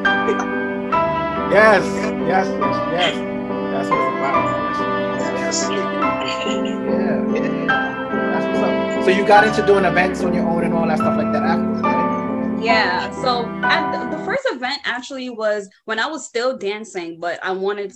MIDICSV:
0, 0, Header, 1, 3, 480
1, 0, Start_track
1, 0, Key_signature, 1, "major"
1, 0, Tempo, 862069
1, 1465, Time_signature, 4, 2, 24, 8
1, 2429, Tempo, 834492
1, 7229, Tempo, 914634
1, 8096, End_track
2, 0, Start_track
2, 0, Title_t, "Cello"
2, 0, Program_c, 0, 42
2, 27, Note_on_c, 0, 59, 71
2, 514, Note_on_c, 0, 64, 86
2, 522, Note_off_c, 0, 59, 0
2, 758, Note_on_c, 0, 62, 74
2, 766, Note_off_c, 0, 64, 0
2, 984, Note_off_c, 0, 62, 0
2, 987, Note_on_c, 0, 59, 80
2, 1222, Note_on_c, 0, 60, 76
2, 1230, Note_off_c, 0, 59, 0
2, 1462, Note_on_c, 0, 62, 76
2, 1470, Note_off_c, 0, 60, 0
2, 1703, Note_on_c, 0, 59, 66
2, 1712, Note_off_c, 0, 62, 0
2, 1954, Note_on_c, 0, 62, 67
2, 1962, Note_off_c, 0, 59, 0
2, 2199, Note_on_c, 0, 64, 79
2, 2207, Note_off_c, 0, 62, 0
2, 2438, Note_on_c, 0, 62, 84
2, 2447, Note_off_c, 0, 64, 0
2, 2913, Note_off_c, 0, 62, 0
2, 2916, Note_on_c, 0, 64, 79
2, 3156, Note_on_c, 0, 62, 78
2, 3165, Note_off_c, 0, 64, 0
2, 3389, Note_on_c, 0, 60, 75
2, 3398, Note_off_c, 0, 62, 0
2, 3869, Note_on_c, 0, 57, 65
2, 3878, Note_off_c, 0, 60, 0
2, 4111, Note_on_c, 0, 62, 69
2, 4120, Note_off_c, 0, 57, 0
2, 4349, Note_on_c, 0, 60, 68
2, 4357, Note_off_c, 0, 62, 0
2, 4587, Note_off_c, 0, 60, 0
2, 4591, Note_on_c, 0, 64, 94
2, 5310, Note_on_c, 0, 62, 84
2, 5318, Note_off_c, 0, 64, 0
2, 5788, Note_on_c, 0, 57, 78
2, 5797, Note_off_c, 0, 62, 0
2, 6740, Note_off_c, 0, 57, 0
2, 6743, Note_on_c, 0, 59, 66
2, 6985, Note_on_c, 0, 57, 60
2, 6994, Note_off_c, 0, 59, 0
2, 7226, Note_on_c, 0, 55, 68
2, 7234, Note_off_c, 0, 57, 0
2, 8096, Note_off_c, 0, 55, 0
2, 8096, End_track
3, 0, Start_track
3, 0, Title_t, "Grand piano"
3, 0, Program_c, 1, 0
3, 0, Control_c, 1, 64, 127
3, 0, Note_on_c, 1, 43, 59
3, 0, Note_on_c, 1, 55, 49
3, 0, Note_on_c, 1, 59, 47
3, 0, Note_on_c, 1, 62, 46
3, 0, Note_on_c, 1, 74, 67
3, 0, Note_on_c, 1, 83, 64
3, 0, Note_on_c, 1, 86, 100
3, 27, Note_on_c, 1, 91, 102
3, 33, Note_off_c, 1, 86, 0
3, 33, Note_on_c, 1, 86, 84
3, 36, Note_off_c, 1, 55, 0
3, 36, Note_on_c, 1, 55, 56
3, 36, Note_on_c, 1, 79, 81
3, 39, Note_off_c, 1, 59, 0
3, 39, Note_on_c, 1, 59, 52
3, 41, Note_off_c, 1, 62, 0
3, 41, Note_on_c, 1, 62, 55
3, 262, Note_off_c, 1, 55, 0
3, 263, Note_off_c, 1, 59, 0
3, 264, Note_off_c, 1, 62, 0
3, 285, Note_on_c, 1, 55, 47
3, 287, Note_on_c, 1, 59, 46
3, 292, Note_on_c, 1, 62, 52
3, 499, Note_off_c, 1, 86, 0
3, 500, Note_off_c, 1, 55, 0
3, 501, Note_off_c, 1, 59, 0
3, 501, Note_off_c, 1, 79, 0
3, 503, Note_off_c, 1, 62, 0
3, 514, Note_on_c, 1, 88, 102
3, 518, Note_off_c, 1, 91, 0
3, 521, Note_off_c, 1, 83, 0
3, 521, Note_on_c, 1, 38, 51
3, 521, Note_on_c, 1, 76, 80
3, 521, Note_on_c, 1, 83, 86
3, 749, Note_off_c, 1, 38, 0
3, 758, Note_on_c, 1, 55, 52
3, 762, Note_on_c, 1, 59, 56
3, 764, Note_on_c, 1, 62, 57
3, 968, Note_off_c, 1, 55, 0
3, 970, Note_off_c, 1, 59, 0
3, 971, Note_off_c, 1, 62, 0
3, 990, Note_on_c, 1, 59, 55
3, 991, Note_on_c, 1, 55, 50
3, 993, Note_on_c, 1, 62, 53
3, 1203, Note_off_c, 1, 59, 0
3, 1204, Note_off_c, 1, 55, 0
3, 1205, Note_off_c, 1, 62, 0
3, 1227, Note_on_c, 1, 55, 51
3, 1229, Note_on_c, 1, 59, 54
3, 1231, Note_on_c, 1, 62, 54
3, 1443, Note_off_c, 1, 76, 0
3, 1443, Note_off_c, 1, 83, 0
3, 1444, Note_off_c, 1, 55, 0
3, 1445, Note_off_c, 1, 59, 0
3, 1446, Note_off_c, 1, 62, 0
3, 1455, Note_on_c, 1, 86, 82
3, 1461, Note_off_c, 1, 74, 0
3, 1461, Note_on_c, 1, 74, 67
3, 1462, Note_off_c, 1, 88, 0
3, 1463, Note_on_c, 1, 83, 64
3, 1464, Note_on_c, 1, 35, 62
3, 1476, Control_c, 1, 64, 0
3, 1481, Note_off_c, 1, 43, 0
3, 1570, Control_c, 1, 64, 127
3, 1698, Note_off_c, 1, 35, 0
3, 1708, Note_on_c, 1, 55, 43
3, 1712, Note_on_c, 1, 59, 47
3, 1712, Note_on_c, 1, 62, 51
3, 1925, Note_off_c, 1, 55, 0
3, 1927, Note_off_c, 1, 59, 0
3, 1928, Note_off_c, 1, 62, 0
3, 1942, Note_on_c, 1, 55, 51
3, 1944, Note_on_c, 1, 59, 54
3, 1946, Note_on_c, 1, 62, 57
3, 2163, Note_off_c, 1, 55, 0
3, 2164, Note_off_c, 1, 74, 0
3, 2165, Note_off_c, 1, 59, 0
3, 2165, Note_off_c, 1, 83, 0
3, 2166, Note_off_c, 1, 62, 0
3, 2179, Note_on_c, 1, 84, 97
3, 2184, Note_off_c, 1, 86, 0
3, 2185, Note_on_c, 1, 72, 62
3, 2188, Note_on_c, 1, 55, 56
3, 2188, Note_on_c, 1, 59, 47
3, 2193, Note_on_c, 1, 62, 56
3, 2406, Note_off_c, 1, 55, 0
3, 2406, Note_off_c, 1, 59, 0
3, 2408, Note_off_c, 1, 62, 0
3, 2410, Note_off_c, 1, 72, 0
3, 2416, Note_on_c, 1, 86, 105
3, 2424, Note_off_c, 1, 84, 0
3, 2424, Note_on_c, 1, 74, 73
3, 2424, Note_on_c, 1, 83, 79
3, 2428, Note_on_c, 1, 35, 62
3, 2665, Note_off_c, 1, 35, 0
3, 2674, Note_on_c, 1, 55, 59
3, 2676, Note_on_c, 1, 59, 57
3, 2678, Note_on_c, 1, 62, 61
3, 2890, Note_off_c, 1, 55, 0
3, 2891, Note_off_c, 1, 59, 0
3, 2892, Note_off_c, 1, 62, 0
3, 2907, Note_on_c, 1, 55, 52
3, 2909, Note_on_c, 1, 59, 56
3, 2910, Note_on_c, 1, 62, 58
3, 3125, Note_off_c, 1, 55, 0
3, 3126, Note_off_c, 1, 59, 0
3, 3127, Note_off_c, 1, 62, 0
3, 3145, Note_on_c, 1, 55, 48
3, 3148, Note_on_c, 1, 62, 57
3, 3149, Note_on_c, 1, 59, 52
3, 3365, Note_off_c, 1, 55, 0
3, 3365, Note_off_c, 1, 83, 0
3, 3366, Note_off_c, 1, 74, 0
3, 3367, Note_off_c, 1, 59, 0
3, 3367, Note_off_c, 1, 62, 0
3, 3381, Note_on_c, 1, 88, 92
3, 3384, Note_off_c, 1, 86, 0
3, 3389, Note_on_c, 1, 84, 78
3, 3390, Note_on_c, 1, 76, 78
3, 3392, Note_on_c, 1, 36, 64
3, 3401, Control_c, 1, 64, 0
3, 3498, Control_c, 1, 64, 127
3, 3625, Note_off_c, 1, 36, 0
3, 3631, Note_on_c, 1, 55, 44
3, 3633, Note_on_c, 1, 57, 47
3, 3635, Note_on_c, 1, 60, 50
3, 3847, Note_off_c, 1, 55, 0
3, 3848, Note_off_c, 1, 57, 0
3, 3849, Note_off_c, 1, 60, 0
3, 3872, Note_on_c, 1, 55, 57
3, 3873, Note_on_c, 1, 57, 52
3, 3877, Note_on_c, 1, 60, 62
3, 4087, Note_off_c, 1, 55, 0
3, 4087, Note_off_c, 1, 57, 0
3, 4089, Note_off_c, 1, 60, 0
3, 4111, Note_on_c, 1, 55, 51
3, 4112, Note_on_c, 1, 57, 51
3, 4114, Note_on_c, 1, 60, 48
3, 4325, Note_off_c, 1, 76, 0
3, 4325, Note_off_c, 1, 84, 0
3, 4327, Note_off_c, 1, 55, 0
3, 4327, Note_off_c, 1, 57, 0
3, 4328, Note_off_c, 1, 60, 0
3, 4339, Note_off_c, 1, 88, 0
3, 4340, Note_on_c, 1, 91, 94
3, 4346, Note_on_c, 1, 79, 82
3, 4347, Note_on_c, 1, 88, 89
3, 4350, Note_on_c, 1, 36, 53
3, 4583, Note_off_c, 1, 36, 0
3, 4593, Note_on_c, 1, 55, 61
3, 4594, Note_on_c, 1, 57, 52
3, 4597, Note_on_c, 1, 60, 61
3, 4808, Note_off_c, 1, 55, 0
3, 4808, Note_off_c, 1, 57, 0
3, 4810, Note_off_c, 1, 60, 0
3, 4831, Note_on_c, 1, 55, 57
3, 4831, Note_on_c, 1, 57, 60
3, 4837, Note_on_c, 1, 60, 61
3, 5046, Note_off_c, 1, 55, 0
3, 5046, Note_off_c, 1, 57, 0
3, 5049, Note_off_c, 1, 60, 0
3, 5070, Note_on_c, 1, 55, 53
3, 5073, Note_on_c, 1, 57, 51
3, 5073, Note_on_c, 1, 60, 52
3, 5284, Note_off_c, 1, 79, 0
3, 5284, Note_off_c, 1, 88, 0
3, 5286, Note_off_c, 1, 55, 0
3, 5287, Note_off_c, 1, 57, 0
3, 5288, Note_off_c, 1, 60, 0
3, 5302, Note_on_c, 1, 90, 107
3, 5304, Note_off_c, 1, 91, 0
3, 5306, Note_on_c, 1, 86, 69
3, 5308, Note_on_c, 1, 78, 69
3, 5311, Note_on_c, 1, 38, 58
3, 5318, Control_c, 1, 64, 0
3, 5409, Control_c, 1, 64, 127
3, 5541, Note_off_c, 1, 38, 0
3, 5547, Note_on_c, 1, 54, 46
3, 5547, Note_on_c, 1, 57, 45
3, 5550, Note_on_c, 1, 60, 44
3, 5760, Note_off_c, 1, 54, 0
3, 5760, Note_off_c, 1, 57, 0
3, 5762, Note_off_c, 1, 60, 0
3, 5783, Note_on_c, 1, 54, 51
3, 5785, Note_on_c, 1, 57, 53
3, 5785, Note_on_c, 1, 60, 55
3, 5997, Note_off_c, 1, 54, 0
3, 5998, Note_off_c, 1, 57, 0
3, 5998, Note_off_c, 1, 60, 0
3, 6016, Note_on_c, 1, 54, 46
3, 6020, Note_on_c, 1, 57, 48
3, 6025, Note_on_c, 1, 60, 44
3, 6235, Note_off_c, 1, 54, 0
3, 6236, Note_off_c, 1, 57, 0
3, 6236, Note_off_c, 1, 86, 0
3, 6237, Note_off_c, 1, 78, 0
3, 6239, Note_off_c, 1, 60, 0
3, 6247, Note_on_c, 1, 88, 90
3, 6253, Note_on_c, 1, 76, 68
3, 6256, Note_off_c, 1, 90, 0
3, 6257, Note_on_c, 1, 45, 53
3, 6491, Note_off_c, 1, 45, 0
3, 6497, Note_on_c, 1, 54, 49
3, 6499, Note_on_c, 1, 57, 47
3, 6500, Note_on_c, 1, 60, 52
3, 6713, Note_off_c, 1, 76, 0
3, 6716, Note_off_c, 1, 54, 0
3, 6717, Note_off_c, 1, 57, 0
3, 6717, Note_off_c, 1, 60, 0
3, 6728, Note_on_c, 1, 86, 94
3, 6734, Note_off_c, 1, 88, 0
3, 6735, Note_on_c, 1, 81, 73
3, 6736, Note_on_c, 1, 74, 76
3, 6737, Note_on_c, 1, 54, 50
3, 6740, Note_on_c, 1, 57, 44
3, 6742, Note_on_c, 1, 60, 51
3, 6958, Note_off_c, 1, 54, 0
3, 6959, Note_off_c, 1, 57, 0
3, 6960, Note_off_c, 1, 60, 0
3, 6983, Note_on_c, 1, 54, 41
3, 6984, Note_on_c, 1, 57, 45
3, 6988, Note_on_c, 1, 60, 46
3, 7203, Note_off_c, 1, 74, 0
3, 7203, Note_off_c, 1, 81, 0
3, 7206, Note_off_c, 1, 54, 0
3, 7206, Note_off_c, 1, 57, 0
3, 7208, Note_off_c, 1, 60, 0
3, 7217, Note_on_c, 1, 83, 77
3, 7222, Note_off_c, 1, 86, 0
3, 7223, Note_on_c, 1, 79, 59
3, 7226, Note_on_c, 1, 40, 54
3, 7227, Note_on_c, 1, 71, 58
3, 7236, Control_c, 1, 64, 0
3, 7318, Control_c, 1, 64, 127
3, 7462, Note_off_c, 1, 40, 0
3, 7470, Note_on_c, 1, 52, 39
3, 7472, Note_on_c, 1, 55, 36
3, 7475, Note_on_c, 1, 64, 46
3, 7697, Note_off_c, 1, 79, 0
3, 7699, Note_off_c, 1, 52, 0
3, 7699, Note_off_c, 1, 71, 0
3, 7701, Note_off_c, 1, 55, 0
3, 7702, Note_off_c, 1, 64, 0
3, 7711, Note_off_c, 1, 83, 0
3, 7712, Note_on_c, 1, 90, 86
3, 7718, Note_on_c, 1, 78, 70
3, 7719, Note_on_c, 1, 83, 71
3, 7720, Note_on_c, 1, 52, 44
3, 7722, Note_on_c, 1, 55, 41
3, 7724, Note_on_c, 1, 64, 45
3, 7935, Note_off_c, 1, 52, 0
3, 7936, Note_off_c, 1, 55, 0
3, 7937, Note_off_c, 1, 64, 0
3, 7959, Note_on_c, 1, 52, 39
3, 7961, Note_on_c, 1, 55, 38
3, 7962, Note_on_c, 1, 64, 40
3, 8096, Note_off_c, 1, 52, 0
3, 8096, Note_off_c, 1, 55, 0
3, 8096, Note_off_c, 1, 64, 0
3, 8096, Note_off_c, 1, 78, 0
3, 8096, Note_off_c, 1, 83, 0
3, 8096, Note_off_c, 1, 90, 0
3, 8096, End_track
0, 0, End_of_file